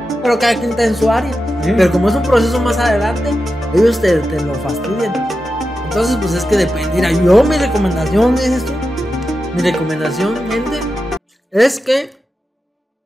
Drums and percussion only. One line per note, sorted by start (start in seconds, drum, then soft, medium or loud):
0.10 shaker medium
0.25 percussion blips medium
0.25 shaker soft
0.40 percussion blips medium
0.40 shaker medium
0.56 shaker soft
0.71 shaker medium
0.86 shaker soft
1.02 shaker medium
1.17 shaker soft
1.32 shaker medium
1.48 shaker soft
1.63 shaker medium
1.78 shaker soft
1.93 shaker medium
2.09 shaker soft
2.24 shaker medium
2.40 shaker soft
2.55 shaker medium
2.70 percussion blips medium
2.70 shaker soft
2.85 percussion blips medium
2.85 shaker medium
3.01 shaker soft
3.16 shaker medium
3.31 shaker soft
3.47 shaker medium
3.62 shaker soft
3.77 shaker medium
3.93 shaker soft
4.08 shaker medium
4.23 shaker soft
4.39 shaker medium
4.54 shaker soft
4.69 shaker medium
4.84 percussion blips medium
4.84 shaker soft
5.00 shaker medium
5.15 percussion blips medium
5.15 shaker soft
5.30 percussion blips medium
5.30 shaker medium
5.46 shaker soft
5.61 shaker medium
5.76 shaker soft
5.91 shaker medium
6.07 shaker soft
6.22 shaker medium
6.37 shaker soft
6.52 shaker loud
6.68 shaker soft
6.83 shaker medium
6.99 shaker soft
7.14 shaker medium
7.29 shaker soft
7.45 shaker medium
7.60 percussion blips medium
7.60 shaker soft
7.75 percussion blips soft
7.75 shaker medium
7.91 shaker soft
8.06 shaker medium
8.21 shaker soft
8.36 shaker medium
8.52 shaker soft
8.67 shaker medium
8.82 shaker soft
8.98 shaker medium
9.13 shaker soft
9.28 shaker medium
9.43 shaker soft
9.59 shaker medium
9.74 percussion blips medium
9.74 shaker soft
9.90 shaker medium
10.05 percussion blips medium
10.05 shaker soft
10.20 percussion blips soft
10.20 shaker medium
10.35 shaker soft
10.51 shaker medium
10.66 shaker soft
10.81 shaker medium
10.97 shaker soft
11.12 shaker medium